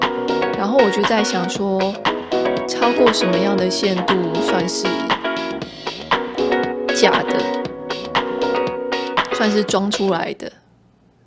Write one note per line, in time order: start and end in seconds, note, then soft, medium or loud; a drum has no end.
0.02 0.25 B3 medium
0.02 0.25 C#4 medium
0.02 0.25 F#4 medium
0.02 0.26 A#4 medium
0.02 kick loud
0.02 clap loud
0.02 closed hi-hat medium
0.17 0.24 B1 medium
0.27 0.44 D#2 medium
0.27 1.53 B3 medium
0.27 1.54 C#4 medium
0.27 1.54 F#4 medium
0.27 1.54 A#4 loud
0.27 open hi-hat loud
0.42 0.49 G#1 medium
0.42 0.60 B3 medium
0.42 0.60 C#4 medium
0.42 0.61 F#4 medium
0.42 0.61 C#5 loud
0.42 closed hi-hat soft
0.54 kick loud
0.54 closed hi-hat medium
0.79 0.99 B3 medium
0.79 0.99 C#4 medium
0.79 0.99 F#4 loud
0.79 0.99 A#4 loud
0.79 open hi-hat loud
0.93 closed hi-hat medium
1.04 kick loud
1.04 clap loud
1.04 closed hi-hat medium
1.18 1.49 B3 medium
1.18 1.49 C#4 medium
1.18 1.50 F#4 medium
1.18 1.50 A#4 medium
1.30 open hi-hat loud
1.44 closed hi-hat medium
1.55 1.95 C#2 loud
1.55 kick loud
1.55 closed hi-hat medium
1.80 muted clean electric guitar stroke loud
1.80 open hi-hat loud
1.94 2.02 G#1 medium
1.94 muted clean electric guitar stroke soft
1.94 closed hi-hat medium
2.06 2.13 B3 medium
2.06 2.13 D#4 medium
2.06 2.13 E4 medium
2.06 2.13 G#4 medium
2.06 kick loud
2.06 clap loud
2.06 closed hi-hat medium
2.20 2.27 E2 medium
2.31 2.46 G#1 medium
2.31 2.93 E3 medium
2.31 2.93 B3 loud
2.31 2.93 F#4 loud
2.31 2.93 D#5 medium
2.31 open hi-hat loud
2.45 2.53 C#2 loud
2.45 2.64 C#4 medium
2.45 2.64 D#4 medium
2.45 2.64 E4 medium
2.45 2.64 C#5 loud
2.45 closed hi-hat medium
2.57 kick loud
2.57 closed hi-hat medium
2.82 3.02 C#4 loud
2.82 3.02 D#4 loud
2.82 3.02 E4 loud
2.82 3.02 B4 loud
2.82 open hi-hat loud
2.96 3.18 B3 medium
2.96 3.18 D#4 medium
2.96 3.19 E4 medium
2.96 3.19 G#4 loud
2.96 closed hi-hat medium
3.07 kick loud
3.07 clap loud
3.07 closed hi-hat medium
3.21 4.06 A#3 medium
3.21 4.07 C#4 medium
3.21 3.31 C#4 medium
3.21 3.33 D#4 medium
3.21 3.32 E4 medium
3.21 4.07 E4 medium
3.21 3.33 B4 loud
3.21 4.07 C#5 medium
3.32 3.42 F#1 loud
3.32 3.75 C#4 medium
3.32 3.75 E4 medium
3.32 3.75 F#4 medium
3.32 3.75 A#4 loud
3.32 open hi-hat loud
3.47 closed hi-hat medium
3.58 3.98 F#1 medium
3.58 kick loud
3.58 closed hi-hat medium
3.72 closed hi-hat soft
3.83 muted clean electric guitar stroke loud
3.83 open hi-hat loud
3.97 4.05 C#2 medium
3.97 muted clean electric guitar stroke soft
3.97 clap soft
3.97 closed hi-hat medium
4.09 4.32 A#3 medium
4.09 4.32 C#4 medium
4.09 4.32 E4 medium
4.09 4.32 G#4 medium
4.09 kick loud
4.09 clap loud
4.09 closed hi-hat medium
4.23 4.30 A#1 medium
4.23 closed hi-hat soft
4.34 4.49 C#2 medium
4.34 5.60 A#3 medium
4.34 5.60 C#4 medium
4.34 5.61 E4 medium
4.34 5.61 G#4 loud
4.34 open hi-hat loud
4.48 4.56 F#1 loud
4.48 4.67 C#4 medium
4.48 4.67 E4 medium
4.48 4.67 F#4 medium
4.48 4.67 A#4 loud
4.48 closed hi-hat medium
4.60 kick loud
4.60 closed hi-hat medium
4.74 closed hi-hat soft
4.85 5.05 C#4 medium
4.85 5.05 E4 loud
4.85 5.05 F#4 medium
4.85 5.05 A#4 loud
4.85 open hi-hat loud
5.00 closed hi-hat medium
5.11 kick loud
5.11 clap loud
5.11 closed hi-hat medium
5.24 5.56 C#4 medium
5.24 5.56 E4 medium
5.24 5.56 F#4 medium
5.24 5.56 A#4 loud
5.24 closed hi-hat soft
5.36 5.45 A#1 medium
5.36 open hi-hat loud
5.50 5.57 C#2 medium
5.50 closed hi-hat medium
5.62 6.01 G#1 medium
5.62 kick loud
5.62 closed hi-hat medium
5.62 crash medium
5.87 muted clean electric guitar stroke loud
5.87 open hi-hat loud
6.00 6.08 D#2 medium
6.00 muted clean electric guitar stroke soft
6.00 closed hi-hat medium
6.12 6.19 B3 medium
6.12 6.20 C#4 medium
6.12 6.20 F#4 medium
6.12 6.20 A#4 medium
6.12 kick loud
6.12 clap loud
6.12 closed hi-hat medium
6.27 6.34 B1 medium
6.37 6.52 D#2 medium
6.37 6.99 B3 medium
6.37 6.99 C#4 medium
6.37 7.00 F#4 medium
6.37 7.00 G#4 loud
6.37 open hi-hat loud
6.52 6.59 G#1 loud
6.52 6.70 B3 medium
6.52 6.70 C#4 medium
6.52 6.70 F#4 medium
6.52 6.71 A#4 loud
6.52 closed hi-hat medium
6.63 kick loud
6.63 closed hi-hat medium
6.89 7.09 B3 loud
6.89 7.09 C#4 loud
6.89 7.09 F#4 loud
6.89 7.09 C#5 loud
6.89 open hi-hat loud
7.02 7.25 B3 medium
7.02 7.25 C#4 medium
7.02 7.25 F#4 medium
7.02 7.25 A#4 loud
7.02 closed hi-hat medium
7.14 kick loud
7.14 clap loud
7.14 closed hi-hat medium
7.27 8.13 B3 medium
7.27 7.60 B3 medium
7.27 8.13 C#4 medium
7.27 7.60 C#4 medium
7.27 7.60 F#4 medium
7.27 8.14 F#4 medium
7.27 7.60 A#4 medium
7.27 8.14 C#5 medium
7.39 7.48 G#1 loud
7.39 open hi-hat loud
7.54 closed hi-hat medium
7.65 8.05 G#1 medium
7.65 kick loud
7.65 closed hi-hat medium
7.90 muted clean electric guitar stroke loud
7.90 open hi-hat loud
8.05 8.12 D#2 medium
8.05 muted clean electric guitar stroke soft
8.05 closed hi-hat medium
8.16 8.39 B3 medium
8.16 8.39 C#4 medium
8.16 8.39 F#4 medium
8.16 8.39 A#4 medium
8.16 kick loud
8.16 clap loud
8.16 closed hi-hat medium
8.30 8.37 B1 medium
8.40 8.56 D#2 medium
8.40 9.67 B3 medium
8.40 9.67 C#4 medium
8.40 9.67 F#4 medium
8.40 9.68 A#4 loud
8.40 open hi-hat loud
8.55 8.63 G#1 loud
8.55 8.74 B3 medium
8.55 8.74 C#4 medium
8.55 8.74 F#4 medium
8.55 8.74 A#4 loud
8.55 closed hi-hat medium
8.67 kick loud
8.67 closed hi-hat medium
8.92 9.12 B3 loud
8.92 9.12 C#4 medium
8.92 9.12 F#4 medium
8.92 9.12 A#4 loud
8.92 open hi-hat loud
9.07 closed hi-hat medium
9.18 kick loud
9.18 clap loud
9.18 closed hi-hat medium
9.31 9.63 B3 medium
9.31 9.63 C#4 medium
9.31 9.63 F#4 medium
9.31 9.63 G#4 loud
9.44 open hi-hat loud
9.58 closed hi-hat medium
9.69 10.08 C#2 loud
9.69 kick loud
9.69 closed hi-hat medium
9.94 muted clean electric guitar stroke loud
9.94 open hi-hat loud
10.08 10.15 G#1 medium
10.08 muted clean electric guitar stroke soft
10.08 closed hi-hat medium